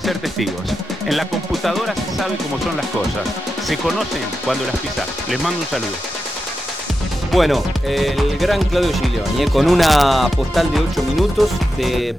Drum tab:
CC |----------------|----------------|----------------|----------------|
RD |----------------|----------------|----------------|----------------|
HH |xxoxxxoxxxoxxxox|xxoxxxoxxxoxxxox|xxoxxxoxxxoxxxox|xxoxxxoxxxoxxxox|
CP |----------------|----------------|----------------|----------------|
SD |o-o-o-o-o-o-o-o-|o-o-o-o-o-o-o-o-|oooooooooooooooo|oooooooooooooooo|
BD |----------------|----------------|----------------|----------------|

CC |x---------------|----------------|----------------|
RD |x---x---x---x---|x---x---x---x---|x---x---x---x---|
HH |xxoxxxoxxxoxxxox|xxoxxxoxxxoxxxox|xxoxxxoxxxoxxxox|
CP |----x-------x---|----x-------x---|----x-------x---|
SD |-r---r--r---r---|r--r---r---r--r-|--r---r--r---r--|
BD |o---o---o---o---|o---o---o---o---|o---o---o---o---|